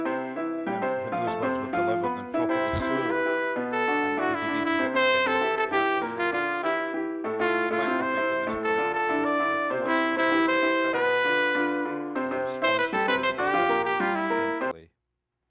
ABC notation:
X:1
M:4/4
L:1/16
Q:1/4=196
K:C
V:1 name="Trumpet"
z16 | z16 | E4 E4 B6 z2 | A6 ^F2 E4 E3 z |
c4 A4 A2 G4 z2 | F2 F4 E4 z6 | F4 F4 c6 z2 | A4 A4 d6 z2 |
E4 E4 c6 B2- | B12 z4 | z4 c2 B2 A2 B2 c2 G2- | G4 G2 F2 E6 z2 |]
V:2 name="Grand piano"
[C,Cc]4 [E,Ee]4 [G,Gg]2 [C,Cc]4 [F,Ff]2 | [A,Aa]2 [C,Cc]4 [F,Ff]4 [B,Bb]4 [E,Ee]2 | [C,Cc]4 [C,Cc]2 [E,EG]4 [E,EG]4 [B,,B,B]2- | [B,,B,B]2 [D,D^F]4 [D,DE]4 [D,DE]4 [C,Cc]2 |
[C,Cc]4 [C,Cc]2 [E,EG]4 [E,EG]4 [_B,,_B,_B]2- | [_B,,_B,_B]2 [D,DF]4 [E,EG]4 [E,EG]4 [A,,A,A]2 | [A,,A,A]4 [A,,A,A]2 [C,CE]4 [C,CE]4 [A,,A,A]2- | [A,,A,A]2 [D,DF]4 [D,DE]4 [D,DE]4 [C,Cc]2 |
[C,Cc]4 [C,Cc]2 [E,EG]4 [E,EG]4 [B,,B,B]2- | [B,,B,B]2 [D,DF]4 [D,DF]4 [D,DF]4 [C,Cc]2 | [C,Cc]4 [E,Ee]4 [G,Gg]2 [C,Cc]4 [D,Dd]2 | [F,Ff]2 [_B,,_B,_B]4 [G,Gg]4 [B,B_b]4 [C,Cc]2 |]